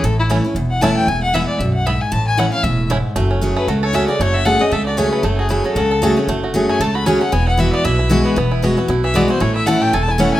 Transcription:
0.03 A1 A2 A4
0.19 E4
0.30 E3 A3 C#4 E4
0.44 C#4 E4
0.55 E1 E2
0.70 F#5
0.81 E3 A3 C#4 E4 A5
0.97 G5
1.07 E1 E2 G#5
1.23 F#5
1.33 E3 G#3 B3 E4 E5
1.47 D5
1.59 B1 F#2 E5
1.74 F#5
1.86 G#2 B3 E4 E5
2.01 G#5
2.11 A1 A2 A5
2.27 G#5
2.37 E3 A3 C#4 E4 F#5
2.52 C#4 E4 F5
2.63 E1 A2 E5
2.90 G#2 A3 C#4 E4
3.16 F#1 F#2 A3
3.31 C#4
3.41 F#3 A3 C#4 G#4
3.57 A3 B4
3.67 C#2 C#3 F#4 A4
3.83 A4 C#5
3.93 F#3 A3 C#4 G#4 E5
4.08 C#4 F#4 G#4 D5
4.20 F#1 F#2 A3 C#5
4.34 F#4 E5
4.45 F#3 A3 C#4 G#4 A4 F#5
4.59 A3 C#4 G#4 D#5
4.71 C#2 C#3 A4 E5
4.86 F#4 D5
4.97 F#3 A3 C#4 G#4 C#5
5.11 A3 B4
5.23 F#1 F#2 A3 A4
5.38 F#4 G#4
5.49 F#3 A3 C#4 E4 G#4
5.64 F#3 C#4 G#4 A4
5.75 C#2 C#3 F#4
5.91 A4
6.02 F#3 A3 C#4 F#4 G#4
6.17 A3 C#4 G#4
6.28 F#1 F#2 A3
6.44 F#4
6.54 F#3 A3 C#4 G#4
6.69 A3 G#5
6.80 C#2 C#3 A4 A5
6.95 F#4 B5
7.06 F#3 A3 C#4 G#4 G#5
7.20 A3 C#4 G#4 F#5
7.32 E1 E2 B3 G#5
7.47 E4 F#5
7.57 E3 G#3 B3 E4 F#4 E5
7.73 B3 D5
7.85 B1 B2 E4 E5
7.99 E4
8.09 E3 G#3 B3 E4 F#4
8.24 B3 B4
8.36 E1 E2 B3
8.51 E4
8.62 E3 G#3 B3 F#4
8.77 B3 E4 F#4
8.88 B1 B2 E4
9.04 E3 E5
9.14 E3 G#3 B3 F#4 D5
9.28 B3 E4 F#4 C5
9.40 A1 A2 A3 C#5
9.55 E4 E5
9.66 E3 A3 C#4 E4 A4 F#5
9.81 A3 G5
9.93 E1 E2 A4 G#5
10.02 A5
10.08 E4 G#5
10.18 E3 A3 C#4 E4 F#5
10.34 A3 G#5

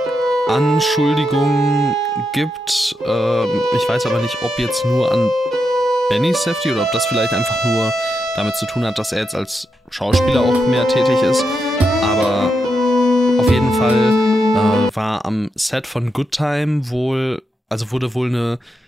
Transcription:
Already playing: C5 D5 E5
0.06 B4
0.47 A4
1.24 A4
1.33 G#4
2.99 C5
3.42 B4
3.50 B4
3.58 B4
3.65 B4
3.74 B4
3.82 B4
3.89 B4
4.05 D5
4.10 C5
4.18 D5
4.67 C5
5.45 C5
5.51 B4
6.34 D5
6.76 E5
10.12 C4 C5, riq, tombak dum
10.33 B3 B4
10.41 A4
10.49 B4
10.55 riq, tombak tek
10.75 C4 C5, riq
11.39 D4 D5, tombak ka
11.60 riq
11.80 E4 E5, riq, tombak dum
12.21 C5, riq
12.26 B4
12.35 C4 C5
12.64 B3 B4, tombak ka
13.27 B4, tombak ka
13.47 A3 A4, riq, tombak dum
13.89 riq
14.11 riq
14.33 A4
14.68 C5
14.73 B3 B4

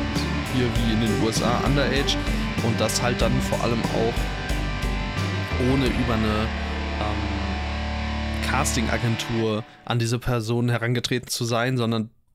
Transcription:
Already playing: D2 A2 D3 A3 D4 F4
0.15 D2 A2 D3 F4, snare, closed hi-hat
0.44 F1 D2 A2 D3 A3, closed hi-hat
0.74 G1 G2 D3 G3, kick, closed hi-hat
1.05 D3 G4, closed hi-hat
1.22 D4
1.34 G1 G2 D3 G3 A3, snare, closed hi-hat
1.52 G4
1.65 G1 G2 D3 G3 B3 D4, kick, closed hi-hat
1.82 A3
1.96 G1 G2 D3 G3 G4, kick, closed hi-hat
2.12 D4
2.27 G1 A3 D4, kick, closed hi-hat
2.57 G2 D3 G3 G4, snare, closed hi-hat
2.88 G1 G2 D3 G3 D4, closed hi-hat
3.20 C2 G2 D3 G3, kick, closed hi-hat
3.51 G1 D3, closed hi-hat
3.83 G1 G2 D3 G3, snare, closed hi-hat
4.16 G1 G2 D3 G3 B3, kick, closed hi-hat
4.49 G1 G2 D3 G3 G4, kick, closed hi-hat
4.82 G1 D4, kick, closed hi-hat
5.16 G2 D3 G3 G4, snare
5.51 E1 G2 D3 G3 D4, mid tom
5.69 floor tom
5.84 D1 D2 A2 D3 A3 F4, kick, floor tom, crash
5.89 D3

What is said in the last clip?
hier wie in den USA Underage. Und das halt dann vor allem auch ohne über eine ähm, Casting-Agentur an diese Person herangetreten zu sein, sondern